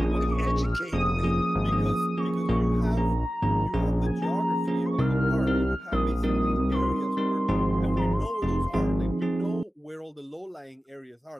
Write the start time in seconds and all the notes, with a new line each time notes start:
0.00 A#1 F3 A#3 C#4 G#4 D#6
0.31 C#6
0.47 F3 A#3 C#4 G#4
0.62 F6
0.92 F1 F3 A#3 C#4 G#4 D#6
1.23 F3 A#3 C#4 G#4
1.55 G#1
1.72 F3 A#3 C#4 G#4
2.17 F3 A#3 C#4 G#4 C#6
2.49 A#1 F3 A#3 C#4 G#4
2.81 A#5
2.97 F3 A#3 C#4 G#4
3.42 G#1 F3 A#3 C#4 G#4
3.73 A#1 F3 A#3 C#4 G#4
4.06 G#5
4.22 F3 A#3 C#4 G#4 A#5
4.67 F3 A#3 C#4 G#4
4.86 C#6
4.98 C2 G3 C4 D#4 A#4 F6
5.47 G3 C4 D#4 A#4
5.92 A#1 G3 C4 D#4 A#4 D#6
6.23 G3 C4 D#4 A#4 D#6
6.55 C2
6.72 G3 C4 D#4 A#4 C6
7.17 G3 C4 D#4 A#4 C6
7.49 G#1 F3 C4 D#4 G#4
7.97 F3 C4 D#4 G#4 A#5
8.13 C6
8.42 F1 F3 C4 D#4 G#4
8.73 G#1 F3 C4 D#4 G#4
9.22 F3 C4 D#4 G#4